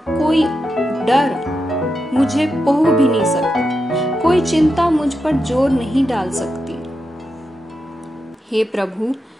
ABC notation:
X:1
M:4/4
L:1/8
Q:"Swing" 1/4=172
K:E
V:1 name="Grand piano"
[Ec] [DB] [Bg] [Af] [Ge] [Af] [Bg] [Af]- | [Af] [Fd] [DB]4- [DB] z | [Ad] [Ec] [ca] [Bg] [Bf]2 [Fd] [Af] | [Ge]6- [Ge] z |
z4 [GBe]4- | [GBe]8 |]
V:2 name="Grand piano" clef=bass
E,,2 [E,G,B,]2 B,,2 [E,G,B,]2 | F,,2 [D,A,B,]2 G,,2 [E,B,E]2 | A,,2 [E,A,C]2 B,,2 [D,F,B,]2 | E,,2 [D,,,D,,]2 C,,2 [D,,,D,,]2 |
[E,,B,,]8- | [E,,B,,]8 |]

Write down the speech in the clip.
कोई डर मुझे पोह भी नहीं सकता। कोई चिंता मुझ पर ज़ोर नहीं डाल सकती। हे प्रभु,